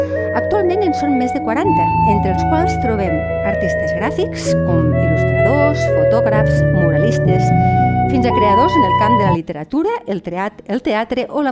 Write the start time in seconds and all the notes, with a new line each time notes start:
Already playing: F#2 F#3 C#4 D#4 A4 B4 C#5
0.16 A4 D#5
0.40 B4
0.65 A4 F#5
0.90 B4
1.14 A4
1.39 D#4
1.64 A1 A5
1.89 E2
2.12 C#4 F#5
2.37 E4
2.60 A4
2.83 B4
3.06 C#5 E5
3.30 B4
3.53 C#5 D#5
3.76 B4
3.99 A4
4.22 E4
4.45 E2 C#5
4.68 B2
4.91 C#4 E5
5.16 F#4
5.39 G#4
5.63 B4
5.87 G#4 C#5
6.10 B4
6.33 D2 D5
6.56 A2
6.79 C#4
7.02 F#4
7.25 B1 F#5
7.51 F#2
7.78 B3
8.04 F#4
8.30 A4 B5
8.55 D5
8.78 B4
9.02 D5
9.26 F#1 A5